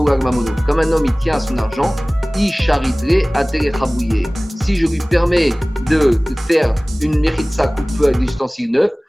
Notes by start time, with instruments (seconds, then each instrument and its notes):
Already playing: analog synth bass C#2
0.07 kick, darbuka tek, cabasa
0.21 cross-stick, closed hi-hat, mid tom, muted conga, low conga, cabasa
0.32 analog synth bass F#1, analog synth lead B4, open hi-hat, darbuka ka, high conga
0.46 analog synth bass B1, closed hi-hat, darbuka tek, cabasa
0.57 analog synth bass F#1, kick, muted conga, darbuka tek, low conga, cabasa
0.71 closed hi-hat, cabasa
0.82 open hi-hat, high conga
0.97 closed hi-hat, muted conga, cabasa
1.07 analog synth lead C#5, kick, darbuka tek, cabasa
1.21 mid tom, cabasa
1.33 cross-stick, open hi-hat, darbuka ka, muted conga, high conga
1.47 closed hi-hat, darbuka tek, cabasa
1.58 analog synth lead C#5, kick, cross-stick, high conga, cabasa
1.72 cross-stick, cabasa
1.83 mid tom, open hi-hat, darbuka ka, muted conga, high conga, low conga
1.97 closed hi-hat, darbuka ka, darbuka tek, cabasa
2.08 analog synth lead E5, kick, cabasa
2.23 cross-stick, closed hi-hat, muted conga, cabasa
2.34 open hi-hat, darbuka tek
2.48 closed hi-hat, cabasa
2.58 analog synth bass F#1, analog synth lead B4, kick, muted conga, low conga, cabasa
2.73 kick, closed hi-hat, cabasa
2.84 analog synth bass C#2, analog synth lead C#5, open hi-hat, darbuka tek, high conga
2.98 closed hi-hat, muted conga, cabasa
3.10 analog synth bass A1, kick, cabasa
3.24 mid tom, darbuka tek, cabasa
3.34 cross-stick, open hi-hat, darbuka ka, muted conga, high conga
3.48 closed hi-hat, cabasa
3.60 kick, cross-stick, high conga, cabasa
3.74 cross-stick, darbuka ka, darbuka tek, high conga, cabasa
3.85 open hi-hat, muted conga, high conga, low conga
3.99 closed hi-hat, cabasa
4.10 kick, darbuka tek, cabasa
4.24 cross-stick, closed hi-hat, muted conga, low conga, cabasa
4.35 open hi-hat, darbuka ka, high conga
4.50 closed hi-hat, cabasa
4.60 analog synth bass F#1, kick, muted conga, darbuka tek, low conga, cabasa
4.75 closed hi-hat, cabasa
4.86 analog synth bass C#2, open hi-hat, high conga
5.00 closed hi-hat, muted conga, darbuka tek, cabasa
5.11 analog synth bass A1, kick, cabasa
5.25 mid tom, cabasa
5.36 cross-stick, open hi-hat, muted conga, darbuka ka, high conga
5.51 closed hi-hat, darbuka tek, cabasa
5.62 kick, cross-stick, high conga, cabasa
5.76 cross-stick, cabasa
5.86 mid tom, open hi-hat, muted conga, darbuka ka, darbuka tek, high conga, low conga
6.01 closed hi-hat, darbuka ka, cabasa
6.12 kick, cabasa
6.26 cross-stick, closed hi-hat, muted conga, cabasa
6.37 open hi-hat, darbuka tek
6.51 closed hi-hat, cabasa
6.62 analog synth bass F#1, kick, muted conga, low conga, cabasa
6.77 kick, closed hi-hat, darbuka tek, cabasa
6.88 analog synth bass C#2, open hi-hat, high conga
7.01 closed hi-hat, muted conga, cabasa
7.13 analog synth bass A1, kick, cabasa
7.27 mid tom, darbuka tek, cabasa
7.38 cross-stick, open hi-hat, muted conga, darbuka ka, high conga
7.52 closed hi-hat, cabasa
7.63 kick, cross-stick, darbuka tek, high conga, cabasa
7.77 cross-stick, darbuka ka, high conga, cabasa
7.89 open hi-hat, muted conga, high conga, low conga
8.03 closed hi-hat, cabasa
8.14 kick, darbuka tek, cabasa
8.28 cross-stick, closed hi-hat, mid tom, muted conga, low conga, cabasa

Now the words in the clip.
comme un homme il tient à son argent, il chariterait à Si je lui permets de faire une sa coupe avec des ustensiles neufs,